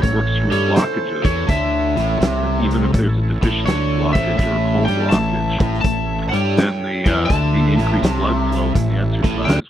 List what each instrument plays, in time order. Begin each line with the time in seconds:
0.02 fingered electric bass A1, overdriven electric guitar A2, tonewheel organ C#4 E4 A4, lead electric guitar A4 C#5, kick, closed hi-hat
0.51 fingered electric bass G2, overdriven electric guitar G3, lead electric guitar A4 C#5, closed hi-hat
0.76 lead electric guitar A4 C5, muted overdriven electric guitar stroke, muted fingered electric bass stroke, snare, closed hi-hat
1.24 fingered electric bass E2, overdriven electric guitar E3, lead electric guitar A4 C#5, kick, closed hi-hat
1.47 fingered electric bass D2, overdriven electric guitar D3, tonewheel organ E4 A4 C#5, lead electric guitar C#5 E5, kick, closed hi-hat
1.96 fingered electric bass A1, overdriven electric guitar A2, closed hi-hat
2.09 tonewheel organ E4 A4 C#5
2.20 fingered electric bass C2, overdriven electric guitar C3, snare, closed hi-hat
2.71 closed hi-hat
2.93 fingered electric bass A1, overdriven electric guitar A2, tonewheel organ E4 A4 C#5, kick, closed hi-hat
3.43 fingered electric bass A1, overdriven electric guitar A2, kick, closed hi-hat
3.66 fingered electric bass D2, overdriven electric guitar D3, lead electric guitar A4 C#5, snare, closed hi-hat
4.13 fingered electric bass A1, overdriven electric guitar A2, lead electric guitar C5 E5, kick, closed hi-hat
4.37 fingered electric bass A1, overdriven electric guitar A2, tonewheel organ E4 A4 C#5, lead electric guitar C#5 E5, kick, closed hi-hat
4.85 fingered electric bass G2, overdriven electric guitar G3, lead electric guitar C#5 G5, closed hi-hat
4.99 tonewheel organ E4 A4 C#5
5.09 fingered electric bass A1, overdriven electric guitar A2, lead electric guitar E5 A5, snare, closed hi-hat
5.60 fingered electric bass A1, overdriven electric guitar A2, kick, closed hi-hat
5.74 snare
5.80 overdriven electric guitar A2, tonewheel organ E4, lead electric guitar E5 A5
5.84 fingered electric bass A1, tonewheel organ A4 C#5, kick, closed hi-hat
6.28 lead electric guitar C#5 G5
6.33 fingered electric bass G2, overdriven electric guitar G3, closed hi-hat
6.57 muted fingered electric bass stroke, muted overdriven electric guitar stroke, snare, closed hi-hat
7.06 fingered electric bass E2, overdriven electric guitar E3, kick, closed hi-hat
7.26 tonewheel organ E4, lead electric guitar E5 A5
7.30 fingered electric bass D2, overdriven electric guitar D3, tonewheel organ A4 B4, kick, closed hi-hat
7.77 fingered electric bass A1, overdriven electric guitar A2, closed hi-hat
7.89 tonewheel organ E4 A4 C#5
8.02 fingered electric bass C2, overdriven electric guitar C3, snare, closed hi-hat
8.52 closed hi-hat
8.73 fingered electric bass A1, overdriven electric guitar A2, tonewheel organ E4 A4 C#5, kick, closed hi-hat
9.24 fingered electric bass A1, overdriven electric guitar A2, kick, closed hi-hat
9.43 lead electric guitar C#5 G5
9.47 fingered electric bass D2, overdriven electric guitar D3, snare, closed hi-hat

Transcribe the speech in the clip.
works through blockages. Like even Mhm. if there's a deficiency blockage or a cold blockage, then the uh, the increased blood flow from the exercise